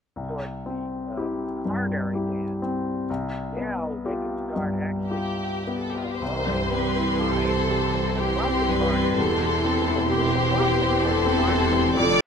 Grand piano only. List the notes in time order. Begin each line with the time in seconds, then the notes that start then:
0.16 C2
0.66 C4
1.17 E4 G4
1.65 G2
2.14 E4 G4
2.62 C4
3.10 C2
3.57 B3
4.05 F4 G4
4.56 G2
5.10 F4 G4
5.67 B3
6.22 C2
6.47 G2
6.72 C4
6.97 E4
7.21 G4
7.45 C5
7.71 G4
7.95 C5
8.20 G4
8.45 C4
8.69 G2
8.93 C4
9.18 E2
9.41 E3
9.64 C4
9.88 E4
10.12 G4
10.35 C5
10.60 G4
10.82 C5
11.05 G4
11.26 C4
11.49 E3
11.73 C4
11.97 F2